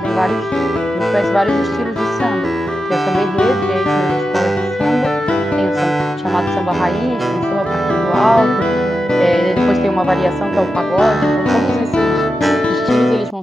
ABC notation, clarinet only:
X:1
M:7/4
L:1/16
Q:1/4=126
K:Edor
V:1 name="Clarinet"
G3 G3 B2 B3 A G3 F G2 F2 E2 G4 E2 | G3 G3 B4- B B3 A2 B8 E4 | E3 E3 G2 A2 G4 A2 B4 B4 E4 | E3 E3 G2 A2 F4 z2 A2 A2 A6 z2 |]